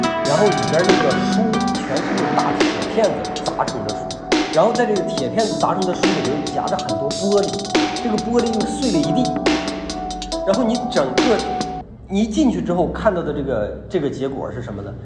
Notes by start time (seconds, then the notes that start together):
Already playing: A3 B3 D4 F#4 A4 D5 F#5
0.03 E2 D3 G3 E4 E5, closed hi-hat
0.25 E1 D3, open hi-hat
0.36 F#4 F#5
0.46 E2 G4 G5, closed hi-hat
0.52 closed hi-hat
0.58 B1, closed hi-hat
0.63 closed hi-hat
0.68 E1 E3, closed hi-hat
0.73 closed hi-hat
0.79 F#4 F#5, closed hi-hat
0.84 closed hi-hat
0.89 E2 G4 G5, finger snap, cross-stick, snare, closed hi-hat
1.00 cross-stick
1.10 E2 G3 F#4 F#5, closed hi-hat
1.32 E1 E2, closed hi-hat
1.53 E2 B3 G4 G5, closed hi-hat
1.61 closed hi-hat
1.68 closed hi-hat
1.75 B1 D4 D5, closed hi-hat, downlifter
1.97 closed hi-hat
2.08 E4 E5
2.17 D3 F#4 F#5, closed hi-hat
2.39 closed hi-hat
2.50 B1 G4 G5
2.60 A3 A4, finger snap, snare, closed hi-hat
2.81 B1 G4 G5, closed hi-hat
3.03 F#4 F#5, closed hi-hat
3.25 closed hi-hat
3.36 closed hi-hat
3.46 E4 E5, closed hi-hat
3.68 A1, closed hi-hat
3.79 F#4 F#5
3.89 G4 G5, closed hi-hat
4.11 closed hi-hat
4.21 F#4 F#5
4.32 G4 G5, finger snap, snare, closed hi-hat
4.53 F#4 F#5, closed hi-hat
4.75 A1, closed hi-hat
4.96 A1 E4 E5, closed hi-hat
5.17 B1 D4 D5, closed hi-hat
5.39 open hi-hat
5.50 E4 E5
5.60 F#4 F#5, closed hi-hat
5.82 closed hi-hat
5.93 B1 G4 G5
6.03 A3 A4, finger snap, snare, closed hi-hat
6.25 D2 G4 G5, closed hi-hat
6.46 F#4 F#5, closed hi-hat
6.68 closed hi-hat
6.79 closed hi-hat
6.89 E4 E5, closed hi-hat
7.10 E1, open hi-hat
7.22 F#4 F#5
7.32 G4 G5, closed hi-hat
7.37 closed hi-hat
7.43 B1, closed hi-hat
7.48 closed hi-hat
7.53 E1, closed hi-hat
7.59 closed hi-hat
7.65 F#4 F#5, closed hi-hat
7.70 closed hi-hat
7.75 G4 G5, finger snap, snare, closed hi-hat
7.96 E2 F#4 F#5, closed hi-hat
8.18 E1, closed hi-hat
8.39 E2 G4 G5, closed hi-hat
8.46 closed hi-hat
8.53 closed hi-hat
8.60 B1 D4 D5, closed hi-hat
8.82 open hi-hat
8.94 E4 E5
9.03 D3 F#4 F#5, closed hi-hat
9.25 closed hi-hat
9.36 B1 G4 G5
9.46 A3 A4, finger snap, snare, closed hi-hat
9.67 B1 G4 G5, closed hi-hat
9.89 F#4 F#5, closed hi-hat
10.11 closed hi-hat
10.22 closed hi-hat
10.32 E4 E5, closed hi-hat
10.53 A1, closed hi-hat
10.65 F#4 F#5
10.75 G4 G5, closed hi-hat
10.96 closed hi-hat
11.07 F#4 F#5
11.18 G4 G5, finger snap, snare, closed hi-hat
11.39 F#4 F#5, closed hi-hat
11.60 A1, closed hi-hat